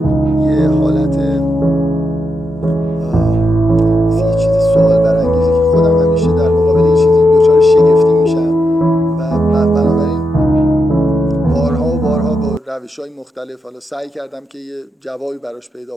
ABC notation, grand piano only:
X:1
M:3/4
L:1/8
Q:1/4=58
K:Alyd
V:1 name="Grand piano" clef=bass
C,, [E,G,C]2 [E,G,C]2 [E,G,C] | A,,, [E,A,C]2 [E,A,C] E,, [E,G,E] | E,, [E,CE]2 [E,CE]2 [E,CE] | E,, [E,B,E] C,, [E,A,E] D,, [F,A,B,] |]